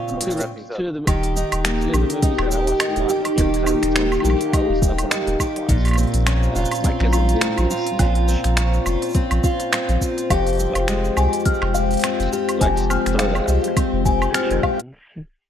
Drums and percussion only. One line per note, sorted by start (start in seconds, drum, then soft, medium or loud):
0.08 shaker soft
0.21 open hi-hat medium
0.21 shaker soft
0.31 shaker soft
0.37 shaker soft
0.40 shaker medium
1.07 kick loud
1.07 open hi-hat medium
1.07 low woodblock medium
1.07 shaker soft
1.23 open hi-hat soft
1.23 shaker soft
1.37 shaker medium
1.52 open hi-hat soft
1.52 low woodblock medium
1.52 shaker soft
1.65 finger snap loud
1.65 open hi-hat medium
1.65 shaker soft
1.81 shaker soft
1.94 low woodblock medium
1.94 shaker medium
2.10 open hi-hat soft
2.10 shaker soft
2.22 kick loud
2.22 open hi-hat medium
2.22 shaker soft
2.38 finger snap soft
2.38 low woodblock medium
2.51 shaker medium
2.67 open hi-hat soft
2.67 shaker soft
2.80 finger snap loud
2.80 open hi-hat medium
2.80 low woodblock medium
2.80 shaker soft
2.96 open hi-hat soft
2.96 shaker soft
3.09 shaker medium
3.25 open hi-hat soft
3.25 low woodblock medium
3.38 kick loud
3.38 open hi-hat medium
3.38 shaker medium
3.54 open hi-hat soft
3.54 shaker soft
3.66 low woodblock medium
3.66 shaker medium
3.83 finger snap soft
3.83 open hi-hat soft
3.83 shaker soft
3.96 finger snap loud
3.96 shaker soft
4.12 low woodblock medium
4.12 shaker soft
4.20 low woodblock medium
4.25 shaker medium
4.30 low woodblock soft
4.41 open hi-hat soft
4.41 shaker soft
4.53 kick loud
4.53 open hi-hat medium
4.53 low woodblock medium
4.53 shaker soft
4.82 kick loud
4.82 shaker medium
4.98 open hi-hat soft
4.98 low woodblock medium
4.98 shaker soft
5.11 finger snap loud
5.11 open hi-hat medium
5.11 shaker soft
5.27 open hi-hat soft
5.27 shaker soft
5.40 kick medium
5.40 low woodblock medium
5.40 shaker medium
5.56 open hi-hat soft
5.69 kick loud
5.69 open hi-hat medium
5.69 shaker medium
5.85 open hi-hat soft
5.85 low woodblock soft
5.85 shaker soft
5.87 open hi-hat soft
5.87 low woodblock soft
5.91 open hi-hat soft
5.91 low woodblock soft
5.93 low woodblock medium
5.96 open hi-hat soft
5.96 low woodblock medium
5.96 shaker medium
6.03 open hi-hat soft
6.07 open hi-hat soft
6.14 open hi-hat soft
6.14 shaker soft
6.27 finger snap loud
6.27 open hi-hat medium
6.27 low woodblock medium
6.27 shaker soft
6.43 shaker soft
6.56 shaker medium
6.65 shaker medium
6.71 open hi-hat soft
6.71 low woodblock medium
6.71 shaker soft
6.75 shaker medium
6.84 kick loud
6.84 open hi-hat medium
6.84 shaker soft
7.00 finger snap soft
7.13 low woodblock medium
7.13 shaker medium
7.29 open hi-hat soft
7.29 shaker soft
7.41 finger snap loud
7.41 open hi-hat medium
7.41 shaker soft
7.58 open hi-hat soft
7.58 low woodblock medium
7.58 shaker soft
7.71 shaker medium
7.87 open hi-hat soft
7.87 shaker soft
7.99 kick loud
7.99 open hi-hat medium
7.99 low woodblock medium
7.99 shaker soft
8.15 open hi-hat soft
8.28 shaker medium
8.44 finger snap soft
8.44 open hi-hat soft
8.44 shaker soft
8.57 finger snap loud
8.57 open hi-hat medium
8.57 shaker soft
8.74 shaker soft
8.86 low woodblock medium
8.86 shaker medium
9.02 open hi-hat soft
9.02 shaker soft
9.05 shaker soft
9.09 shaker soft
9.11 shaker soft
9.13 kick loud
9.13 open hi-hat medium
9.13 shaker soft
9.15 shaker soft
9.31 open hi-hat soft
9.31 low woodblock medium
9.31 shaker soft
9.44 kick loud
9.44 shaker medium
9.60 open hi-hat soft
9.60 shaker soft
9.73 finger snap loud
9.73 open hi-hat medium
9.73 low woodblock medium
9.73 shaker soft
9.89 open hi-hat soft
9.89 shaker soft
10.01 kick medium
10.01 shaker medium
10.18 open hi-hat soft
10.18 shaker soft
10.30 kick loud
10.30 open hi-hat medium
10.30 low woodblock medium
10.30 shaker soft
10.47 open hi-hat soft
10.47 shaker soft
10.49 open hi-hat soft
10.53 open hi-hat soft
10.55 open hi-hat soft
10.57 open hi-hat soft
10.57 shaker medium
10.75 open hi-hat soft
10.75 low woodblock medium
10.75 shaker soft
10.88 finger snap loud
10.88 open hi-hat medium
10.88 shaker soft
11.04 shaker soft
11.17 low woodblock medium
11.17 shaker medium
11.33 open hi-hat soft
11.33 shaker soft
11.40 shaker soft
11.45 kick loud
11.45 open hi-hat medium
11.45 shaker soft
11.54 shaker soft
11.62 finger snap soft
11.62 low woodblock medium
11.75 shaker medium
11.91 open hi-hat soft
11.91 shaker soft
11.93 open hi-hat soft
11.97 open hi-hat soft
11.99 open hi-hat soft
12.01 finger snap loud
12.01 open hi-hat soft
12.04 open hi-hat medium
12.04 low woodblock medium
12.04 shaker soft
12.20 open hi-hat soft
12.20 shaker soft
12.33 shaker medium
12.49 open hi-hat soft
12.49 low woodblock medium
12.49 shaker soft
12.61 kick loud
12.61 open hi-hat medium
12.61 shaker soft
12.77 open hi-hat soft
12.77 shaker soft
12.90 low woodblock medium
12.90 shaker medium
13.06 finger snap soft
13.06 open hi-hat soft
13.06 shaker soft
13.19 finger snap loud
13.19 open hi-hat medium
13.19 shaker soft
13.35 low woodblock medium
13.35 shaker soft
13.48 shaker medium
13.64 open hi-hat soft
13.64 shaker soft
13.77 kick loud
13.77 open hi-hat medium
13.77 low woodblock medium
13.77 shaker soft
14.06 kick loud
14.06 shaker medium
14.22 low woodblock medium
14.22 shaker soft
14.34 finger snap loud
14.34 open hi-hat medium
14.34 shaker soft
14.51 open hi-hat soft
14.51 shaker soft
14.63 kick medium
14.63 low woodblock medium